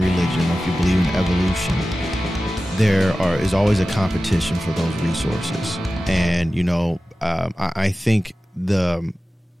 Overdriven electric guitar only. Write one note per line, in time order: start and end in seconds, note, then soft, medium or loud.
0.00 0.16 E2 loud
0.00 0.17 B2 loud
0.00 0.19 E3 loud
0.18 0.38 E2 medium
0.18 0.39 B2 medium
0.18 0.40 E3 loud
0.39 0.59 E2 loud
0.39 0.60 B2 loud
0.39 0.61 E3 loud
0.61 0.82 E2 medium
0.61 0.81 B2 medium
0.61 0.82 E3 loud
0.82 1.02 A2 medium
0.82 1.03 E3 loud
0.82 1.03 A3 loud
1.03 1.24 A2 loud
1.03 1.25 E3 loud
1.03 1.25 A3 loud
1.25 1.46 A2 medium
1.25 1.46 E3 medium
1.25 1.47 A3 loud
1.47 1.68 A2 medium
1.47 1.69 E3 medium
1.47 1.69 A3 loud
1.70 1.91 A2 loud
1.70 1.92 E3 medium
1.70 1.92 A3 loud
1.92 2.12 A2 medium
1.92 2.12 E3 medium
1.92 2.13 A3 medium
2.13 2.34 A2 medium
2.13 2.34 E3 loud
2.13 2.36 A3 loud
2.35 2.56 A2 medium
2.35 2.56 E3 medium
2.35 2.57 A3 medium
2.58 2.78 A2 medium
2.58 2.78 E3 loud
2.58 2.79 A3 loud
2.79 2.99 A2 medium
2.79 3.00 E3 medium
2.79 3.01 A3 medium
3.00 3.21 A2 medium
3.00 3.21 E3 medium
3.00 3.22 A3 medium
3.21 3.43 A2 loud
3.21 3.44 E3 loud
3.21 3.45 A3 loud
3.43 3.65 A2 medium
3.43 3.65 E3 medium
3.43 3.66 A3 medium
3.65 3.88 A2 medium
3.65 3.88 E3 loud
3.65 3.89 A3 loud
3.88 4.09 A2 medium
3.88 4.09 E3 medium
3.88 4.09 A3 medium
4.09 4.31 A2 medium
4.09 4.31 E3 medium
4.09 4.32 A3 medium
4.32 4.52 A2 loud
4.32 4.54 E3 loud
4.32 4.54 A3 loud
4.54 4.74 A2 medium
4.54 4.74 E3 medium
4.54 4.75 A3 medium
4.75 4.95 A2 medium
4.75 4.96 E3 medium
4.75 4.96 A3 medium
4.96 5.17 A2 medium
4.96 5.18 E3 loud
4.96 5.18 A3 loud
5.19 5.39 A2 medium
5.19 5.40 E3 medium
5.19 5.40 A3 medium
5.40 5.62 A2 medium
5.40 5.63 E3 medium
5.40 5.63 A3 loud
5.63 5.84 A2 medium
5.63 5.84 E3 medium
5.63 5.85 A3 medium
5.86 6.05 A2 medium
5.86 6.05 E3 loud
5.86 6.06 A3 loud
6.06 6.23 A2 loud
6.06 6.24 E3 loud
6.06 6.24 A3 loud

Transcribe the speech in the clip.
religion or if you believe in evolution there are is always a competition for those resources. And you know um, I, I think the